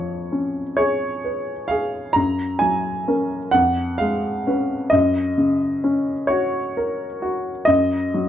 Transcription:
0.00 2.13 F2 soft
0.00 0.61 F3 soft
0.00 0.75 C#5 medium
0.32 1.07 C#4 soft
0.77 1.53 G#4 soft
0.77 1.70 C#5 medium
1.25 1.98 B4 soft
1.68 2.17 G#4 soft
1.68 2.15 F5 medium
2.13 3.51 F#2 medium
2.13 2.61 A#5 medium
2.59 3.36 F#3 soft
2.59 3.54 G#5 medium
3.08 3.51 C#4 soft
3.08 3.51 A#4 soft
3.51 4.88 F2 medium
3.51 3.99 F#5 medium
3.98 4.74 G#3 soft
3.98 4.91 F5 medium
4.47 4.89 C#4 soft
4.47 4.89 B4 soft
4.90 7.64 F#2 medium
4.90 6.29 D#5 medium
5.38 6.11 C#3 soft
5.84 6.58 C#4 soft
6.27 7.04 F#4 medium
6.27 6.75 C#5 medium
6.77 7.50 A#4 soft
7.22 7.68 F#4 medium
7.65 8.28 F#2 medium
7.65 8.28 D#5 medium
8.14 8.28 F#3 soft

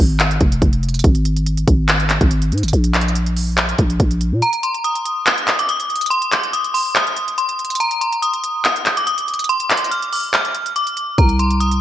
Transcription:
0.00 0.39 G#1 loud
0.20 clap loud
0.20 closed hi-hat medium
0.31 closed hi-hat medium
0.41 0.61 F1 loud
0.41 kick medium
0.41 closed hi-hat medium
0.52 closed hi-hat medium
0.62 1.02 F1 loud
0.62 kick medium
0.62 closed hi-hat medium
0.73 closed hi-hat medium
0.83 closed hi-hat soft
0.89 closed hi-hat medium
0.94 closed hi-hat medium
0.99 closed hi-hat medium
1.04 1.65 G#1 loud
1.04 kick loud
1.04 closed hi-hat medium
1.15 closed hi-hat medium
1.25 closed hi-hat medium
1.36 closed hi-hat medium
1.46 closed hi-hat medium
1.57 closed hi-hat medium
1.68 2.19 G#1 loud
1.68 kick loud
1.68 closed hi-hat medium
1.89 clap loud
1.89 closed hi-hat medium
2.00 closed hi-hat soft
2.10 clap medium
2.10 closed hi-hat medium
2.21 2.53 G#1 loud
2.21 kick loud
2.21 closed hi-hat medium
2.31 closed hi-hat medium
2.42 closed hi-hat medium
2.52 2.65 G#2 loud
2.52 closed hi-hat soft
2.58 closed hi-hat medium
2.63 2.73 G#1 loud
2.63 closed hi-hat medium
2.68 closed hi-hat medium
2.73 3.75 A#1 loud
2.73 closed hi-hat medium
2.84 closed hi-hat medium
2.94 clap medium
2.94 closed hi-hat medium
3.01 closed hi-hat medium
3.08 closed hi-hat soft
3.15 closed hi-hat medium
3.26 closed hi-hat medium
3.37 open hi-hat medium
3.58 clap loud
3.58 closed hi-hat medium
3.69 closed hi-hat medium
3.78 3.99 A#1 loud
3.78 kick medium
3.78 closed hi-hat medium
3.90 closed hi-hat medium
4.00 4.34 A#1 loud
4.00 kick loud
4.00 closed hi-hat medium
4.11 closed hi-hat medium
4.21 closed hi-hat medium
4.32 4.42 A#2 loud
4.42 4.59 A#5 loud
4.42 closed hi-hat medium
4.53 closed hi-hat medium
4.63 4.81 C6 medium
4.63 closed hi-hat medium
4.74 closed hi-hat medium
4.84 5.24 D#6 medium
4.84 closed hi-hat medium
4.95 closed hi-hat medium
5.06 closed hi-hat medium
5.26 5.57 D#6 medium
5.26 clap loud
5.26 closed hi-hat medium
5.38 closed hi-hat medium
5.47 clap medium
5.47 closed hi-hat medium
5.59 5.67 D6 medium
5.59 closed hi-hat medium
5.69 6.09 D#6 medium
5.69 closed hi-hat medium
5.80 closed hi-hat medium
5.90 closed hi-hat soft
5.96 closed hi-hat medium
6.01 closed hi-hat medium
6.06 closed hi-hat medium
6.10 6.28 C6 loud
6.10 closed hi-hat medium
6.22 closed hi-hat medium
6.32 6.49 D6 medium
6.32 clap medium
6.32 closed hi-hat medium
6.43 closed hi-hat medium
6.53 6.70 D#6 medium
6.53 closed hi-hat medium
6.64 closed hi-hat medium
6.74 6.91 C6 medium
6.74 open hi-hat medium
6.96 7.35 D#6 medium
6.96 clap loud
6.96 closed hi-hat medium
7.07 closed hi-hat medium
7.17 closed hi-hat medium
7.28 closed hi-hat medium
7.38 7.78 C6 medium
7.38 closed hi-hat medium
7.49 closed hi-hat medium
7.59 closed hi-hat soft
7.65 closed hi-hat medium
7.70 closed hi-hat medium
7.75 closed hi-hat medium
7.80 7.97 A#5 loud
7.80 closed hi-hat medium
7.91 closed hi-hat medium
8.01 8.18 C6 medium
8.01 closed hi-hat medium
8.13 closed hi-hat medium
8.22 8.62 D#6 medium
8.22 closed hi-hat medium
8.34 closed hi-hat medium
8.44 closed hi-hat medium
8.65 8.95 D#6 medium
8.65 clap loud
8.65 closed hi-hat medium
8.76 closed hi-hat medium
8.86 clap medium
8.86 closed hi-hat medium
8.97 9.05 D6 medium
8.97 closed hi-hat medium
9.07 9.47 D#6 medium
9.07 closed hi-hat medium
9.18 closed hi-hat medium
9.28 closed hi-hat soft
9.34 closed hi-hat medium
9.39 closed hi-hat medium
9.44 closed hi-hat medium
9.49 9.66 C6 loud
9.49 closed hi-hat medium
9.60 closed hi-hat medium
9.70 9.87 D6 medium
9.70 clap medium
9.70 closed hi-hat medium
9.77 closed hi-hat medium
9.84 closed hi-hat soft
9.91 10.09 F6 medium
9.91 closed hi-hat medium
10.03 closed hi-hat medium
10.13 10.30 D6 medium
10.13 open hi-hat medium
10.34 10.73 F6 medium
10.34 clap loud
10.34 closed hi-hat medium
10.45 closed hi-hat medium
10.55 closed hi-hat medium
10.66 closed hi-hat medium
10.76 11.16 D6 medium
10.76 closed hi-hat medium
10.87 closed hi-hat medium
10.97 closed hi-hat medium
11.18 11.79 C2 loud
11.18 11.36 A#5 loud
11.18 kick loud
11.18 closed hi-hat medium
11.29 closed hi-hat medium
11.39 11.57 C6 medium
11.39 closed hi-hat medium
11.51 closed hi-hat medium
11.60 11.81 D#6 medium
11.60 closed hi-hat medium
11.72 closed hi-hat medium

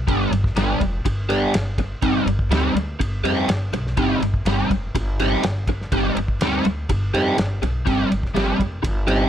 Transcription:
0.07 0.27 G1 medium
0.07 0.31 G3 medium
0.07 0.32 B3 medium
0.07 0.31 D4 medium
0.07 0.31 G4 medium
0.07 kick loud
0.07 ride medium
0.31 0.51 G1 medium
0.31 muted overdriven electric guitar stroke medium
0.31 ride medium
0.44 kick medium
0.44 snare soft
0.55 0.75 G1 medium
0.55 0.80 G3 medium
0.55 0.80 B3 medium
0.55 0.80 D4 medium
0.55 0.79 G4 loud
0.55 snare loud
0.55 ride loud
0.80 1.00 F1 loud
0.80 muted overdriven electric guitar stroke soft
0.80 kick medium
0.80 ride medium
1.05 1.44 G1 medium
1.05 muted overdriven electric guitar stroke soft
1.05 kick medium
1.05 ride loud
1.29 1.53 G3 medium
1.29 1.53 B3 medium
1.29 1.53 D4 medium
1.29 1.53 G4 medium
1.29 snare soft
1.29 ride medium
1.53 1.93 G1 medium
1.53 muted overdriven electric guitar stroke soft
1.53 snare loud
1.53 ride loud
1.78 muted overdriven electric guitar stroke soft
1.78 kick medium
1.78 ride medium
2.02 2.22 G1 medium
2.02 2.27 G3 medium
2.02 2.27 C4 medium
2.02 2.26 D#4 medium
2.02 2.26 G4 medium
2.02 kick medium
2.02 ride medium
2.26 2.46 G1 medium
2.26 muted overdriven electric guitar stroke soft
2.26 ride medium
2.39 kick medium
2.49 2.70 D2 medium
2.49 2.75 G3 medium
2.49 2.75 C4 medium
2.49 2.75 D#4 medium
2.49 2.74 G4 medium
2.49 snare loud
2.49 ride medium
2.74 2.94 D2 medium
2.74 muted overdriven electric guitar stroke soft
2.74 ride medium
3.00 3.20 G1 medium
3.00 muted overdriven electric guitar stroke soft
3.00 kick medium
3.00 ride medium
3.23 3.43 F2 medium
3.23 3.48 G3 medium
3.23 3.48 C4 medium
3.23 3.48 D#4 medium
3.23 3.48 G4 loud
3.23 ride medium
3.48 3.68 G1 medium
3.48 muted overdriven electric guitar stroke soft
3.48 snare loud
3.48 ride loud
3.73 3.92 B1 medium
3.73 muted overdriven electric guitar stroke soft
3.73 ride medium
3.87 snare soft
3.97 4.17 G1 medium
3.97 4.21 G3 medium
3.97 4.21 C4 medium
3.97 4.21 D#4 medium
3.97 4.21 G4 loud
3.97 kick loud
3.97 ride medium
4.20 4.40 G1 medium
4.20 muted overdriven electric guitar stroke medium
4.20 ride medium
4.34 kick medium
4.45 4.65 G1 medium
4.45 4.70 G3 medium
4.45 4.70 C4 medium
4.45 4.69 D#4 medium
4.45 4.69 G4 loud
4.45 snare loud
4.45 ride medium
4.70 4.90 F1 medium
4.70 muted overdriven electric guitar stroke medium
4.70 kick medium
4.70 ride medium
4.95 5.34 G1 medium
4.95 muted overdriven electric guitar stroke soft
4.95 kick medium
4.95 ride loud
5.20 5.44 G3 medium
5.20 5.44 C4 medium
5.20 5.44 D#4 medium
5.20 5.43 G4 loud
5.20 snare soft
5.20 ride medium
5.43 5.82 G1 medium
5.43 muted overdriven electric guitar stroke soft
5.43 snare loud
5.43 ride loud
5.67 muted overdriven electric guitar stroke soft
5.67 kick medium
5.67 ride medium
5.81 snare soft
5.92 6.12 G1 medium
5.92 6.16 G3 medium
5.92 6.16 C4 medium
5.92 6.16 D#4 medium
5.92 6.17 G4 medium
5.92 kick medium
5.92 ride medium
6.16 6.35 G1 medium
6.16 muted overdriven electric guitar stroke medium
6.16 ride medium
6.28 kick medium
6.39 6.59 D2 medium
6.39 6.65 G3 medium
6.39 6.65 C4 medium
6.39 6.65 D#4 loud
6.39 6.65 G4 loud
6.39 snare loud
6.39 ride medium
6.64 6.84 D2 loud
6.64 muted overdriven electric guitar stroke medium
6.64 ride medium
6.89 7.09 G1 loud
6.89 muted overdriven electric guitar stroke soft
6.89 kick medium
6.89 ride loud
7.14 7.33 F2 medium
7.14 7.36 G3 medium
7.14 7.37 C4 medium
7.14 7.37 D#4 medium
7.14 7.37 G4 loud
7.14 ride medium
7.37 7.57 G1 medium
7.37 muted overdriven electric guitar stroke soft
7.37 snare loud
7.37 ride medium
7.62 7.81 B1 medium
7.62 muted overdriven electric guitar stroke soft
7.62 ride medium
7.85 8.06 G1 medium
7.85 8.10 G3 medium
7.85 8.09 C4 medium
7.85 8.09 D#4 medium
7.85 8.08 G4 loud
7.85 kick loud
7.85 ride medium
8.10 8.31 G1 medium
8.10 muted overdriven electric guitar stroke soft
8.10 ride medium
8.23 kick medium
8.23 snare soft
8.34 8.54 G1 medium
8.34 8.59 G3 medium
8.34 8.58 C4 medium
8.34 8.58 D#4 loud
8.34 8.58 G4 loud
8.34 snare loud
8.34 ride medium
8.59 8.79 F1 medium
8.59 muted overdriven electric guitar stroke medium
8.59 kick medium
8.59 ride medium
8.82 9.23 G1 medium
8.82 muted overdriven electric guitar stroke soft
8.82 kick medium
8.82 ride medium
9.07 9.28 G3 medium
9.07 9.28 C4 medium
9.07 9.28 D#4 medium
9.07 9.28 G4 loud
9.07 ride medium

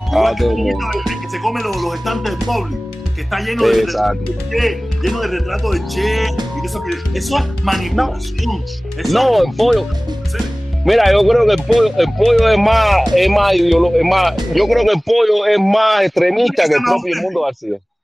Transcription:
0.07 0.38 A#1 medium
0.07 0.38 G#5 loud
0.07 kick medium
0.26 ride soft
0.39 1.03 B1 medium
0.39 0.88 A3 medium
0.39 0.89 D4 medium
0.39 0.89 F#4 medium
0.39 0.48 A#4 medium
0.39 0.75 A5 loud
0.39 kick loud
0.39 ride medium
0.47 0.92 B4 medium
0.75 2.70 B5 medium
0.93 ride medium
1.06 1.70 A1 medium
1.06 snare loud
1.06 hi-hat pedal soft
1.06 ride medium
1.60 ride medium
1.73 2.36 B1 medium
1.73 ride medium
1.94 snare soft
2.05 2.31 A3 medium
2.05 2.31 D4 medium
2.05 2.31 F#4 medium
2.05 2.31 B4 medium
2.05 snare soft
2.26 ride medium
2.39 2.71 G#1 loud
2.39 snare loud
2.39 hi-hat pedal medium
2.39 ride medium
2.72 3.04 A#1 medium
2.72 3.05 A3 medium
2.72 3.06 D4 medium
2.72 3.06 F#4 medium
2.72 3.06 C#5 medium
2.93 ride medium
3.06 3.69 B1 medium
3.06 kick loud
3.06 ride medium
3.59 ride medium
3.73 4.04 A1 medium
3.73 snare loud
3.73 hi-hat pedal soft
3.73 ride medium
4.05 4.38 G#1 medium
4.05 5.02 A3 soft
4.05 5.02 C#4 medium
4.05 5.02 D4 soft
4.05 4.40 B4 medium
4.26 ride medium
4.37 5.06 C#2 loud
4.37 4.61 C#5 loud
4.37 ride medium
4.58 4.84 B4 loud
4.58 kick medium
4.58 snare soft
4.82 5.06 A4 loud
4.92 kick medium
4.92 ride medium
5.04 5.38 B1 medium
5.04 5.38 B4 medium
5.04 snare loud
5.04 hi-hat pedal soft
5.04 ride medium
5.39 5.71 C2 medium
5.39 5.74 B4 medium
5.39 kick medium
5.59 ride soft
5.72 6.36 C#2 loud
5.72 6.68 E3 medium
5.72 6.68 G3 soft
5.72 6.69 B3 medium
5.72 5.93 G4 medium
5.72 kick loud
5.72 ride medium
5.94 6.15 A4 medium
6.17 6.38 B4 loud
6.25 ride medium
6.38 6.71 B1 loud
6.38 6.74 C#5 medium
6.38 snare loud
6.38 hi-hat pedal soft
6.38 ride medium
6.72 7.04 E2 medium
6.72 7.07 A4 medium
6.92 ride medium
7.05 7.69 F#1 medium
7.05 7.52 E3 medium
7.05 7.52 G3 medium
7.05 7.53 A#3 medium
7.05 8.09 G4 medium
7.05 kick medium
7.05 ride medium
7.25 snare soft
7.39 kick medium
7.39 snare soft
7.58 kick medium
7.58 ride medium
7.72 8.36 G1 medium
7.72 snare loud
7.72 hi-hat pedal medium
7.72 ride medium
7.92 kick medium
8.06 8.40 F#4 medium
8.24 ride soft
8.38 9.02 B1 medium
8.38 8.60 A4 medium
8.38 kick loud
8.38 ride medium
8.62 8.72 B4 medium
8.85 9.07 G#4 medium
8.91 ride medium
9.05 9.38 A1 medium
9.05 9.38 F#4 medium
9.05 snare loud
9.05 hi-hat pedal soft
9.05 ride medium
9.39 9.71 B1 medium
9.39 10.35 D3 soft
9.39 10.36 A3 medium
9.39 10.36 C#4 medium
9.59 ride medium
9.73 10.36 A1 medium
9.73 10.02 D5 medium
9.73 ride medium
9.92 kick medium
9.92 snare soft
9.99 10.06 C5 medium
10.07 10.75 C#5 medium
10.07 snare soft
10.25 kick medium
10.25 ride medium
10.39 10.90 C#2 medium
10.39 snare loud
10.39 hi-hat pedal medium
10.39 ride medium
10.73 11.07 E5 medium
10.73 kick medium
10.92 muted upright bass stroke soft
10.92 ride medium
11.05 11.69 B1 loud
11.05 13.69 C#3 medium
11.05 12.37 D3 medium
11.05 12.37 A3 soft
11.05 11.41 D5 medium
11.05 kick medium
11.05 ride medium
11.40 11.74 C#5 loud
11.58 ride medium
11.72 12.04 A1 medium
11.72 11.95 D5 medium
11.72 snare loud
11.72 hi-hat pedal soft
11.72 ride medium
11.94 12.17 F#5 medium
12.06 12.38 G#1 medium
12.16 12.33 E5 loud
12.25 ride medium
12.33 12.38 C#5 medium
12.38 13.03 A1 medium
12.38 12.69 D3 medium
12.38 12.69 A3 medium
12.38 12.69 C#5 medium
12.38 12.70 D5 loud
12.38 kick loud
12.38 ride medium
12.72 13.07 C#5 medium
12.72 kick medium
12.72 snare soft
12.91 kick medium
12.91 ride medium
13.05 13.38 B1 medium
13.05 13.68 B4 medium
13.05 snare loud
13.05 hi-hat pedal medium
13.05 ride medium
13.25 kick medium
13.40 13.71 A#1 medium
13.58 ride medium
13.72 14.36 B1 medium
13.72 14.67 A3 medium
13.72 14.67 D4 medium
13.72 14.68 F#4 medium
13.72 14.68 B4 medium
13.72 kick medium
13.72 ride medium
14.25 ride medium
14.38 14.88 A1 medium
14.38 14.61 B4 medium
14.38 snare loud
14.38 hi-hat pedal soft
14.38 ride medium
14.59 14.73 D5 medium
14.71 14.88 A3 medium
14.71 14.88 D4 medium
14.71 14.88 F#4 medium
14.71 14.88 D5 medium
14.71 14.88 E5 medium

